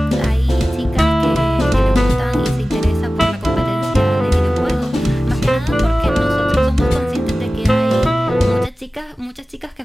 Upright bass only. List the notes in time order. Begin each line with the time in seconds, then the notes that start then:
Already playing: D2
0.23 C2
0.61 E2
0.97 D2
1.34 C2
1.72 G1
2.09 B1
2.46 C2
2.70 muted upright bass stroke
2.84 E2
3.21 G2
3.58 B2
3.94 G2
4.31 E2
4.68 D2
5.05 C2
5.42 B1
5.79 A1
6.04 muted upright bass stroke
6.17 G1
6.53 D2
6.90 E2
7.28 G2
7.53 muted upright bass stroke
7.65 A2
8.02 B2
8.40 G2